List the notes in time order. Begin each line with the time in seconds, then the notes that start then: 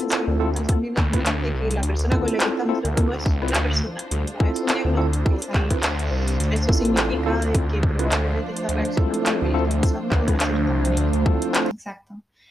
Already playing: C4 D4 E4 F4 A4 C5
0.12 clap, closed hi-hat
0.27 D2
0.40 C4 E4 F4 A4
0.56 closed hi-hat
0.69 C4 E4 F4 A4, kick, closed hi-hat
0.97 D2, kick, clap
1.13 C4 E4 F4 B4, kick, cross-stick, closed hi-hat
1.26 D2, clap, closed hi-hat
1.54 C2
1.71 closed hi-hat
1.83 D2, closed hi-hat
1.99 D2, closed hi-hat
2.12 C4 E4 F4 A4, kick
2.28 closed hi-hat
2.40 clap, closed hi-hat
2.69 C4 E4 F4 A4
2.84 D2, closed hi-hat
2.97 D2 C4 E4 F4 A4, kick, closed hi-hat
3.26 kick
3.42 C4 E4 F4 B4, cross-stick
3.48 closed hi-hat
3.54 D2, clap, closed hi-hat
3.99 closed hi-hat
4.11 D2, closed hi-hat
4.27 closed hi-hat
4.40 C4 E4 F4 A4, kick
4.56 closed hi-hat
4.69 clap, closed hi-hat
4.85 D2
4.97 C4 E4 F4 A4
5.13 closed hi-hat
5.25 C4 E4 F4 A4, kick
5.42 closed hi-hat
5.54 D2, kick, clap
5.70 C4 E4 F4 B4, kick, cross-stick, closed hi-hat
5.83 D2, clap, closed hi-hat
5.99 closed hi-hat
6.11 C2
6.28 closed hi-hat
6.40 D2, closed hi-hat
6.56 closed hi-hat
6.69 A1 C4 E4 F4 A4, kick
6.85 closed hi-hat
6.97 clap, closed hi-hat
7.13 D2
7.26 C4 E4 F4 A4
7.42 closed hi-hat
7.54 D2 F3 A3 C4 D4 E4 F4 A4 C5, kick, closed hi-hat
7.83 kick
7.99 C4 E4 F4 B4, cross-stick, closed hi-hat
8.11 D2, clap, closed hi-hat
8.56 closed hi-hat
8.68 D2, closed hi-hat
8.85 closed hi-hat
8.97 C4 E4 F4 A4, kick
9.14 closed hi-hat
9.26 clap, closed hi-hat
9.42 D2
9.54 C4 E4 F4 A4
9.71 closed hi-hat
9.83 C4 E4 F4 A4, kick, closed hi-hat
10.11 D2, kick, clap
10.27 C4 E4 F4 B4, kick, cross-stick, closed hi-hat
10.40 D2, clap, closed hi-hat
10.69 C2
10.85 closed hi-hat
10.97 D2, closed hi-hat
11.13 D2, closed hi-hat
11.26 C4 E4 F4 A4, kick
11.42 closed hi-hat
11.54 clap, closed hi-hat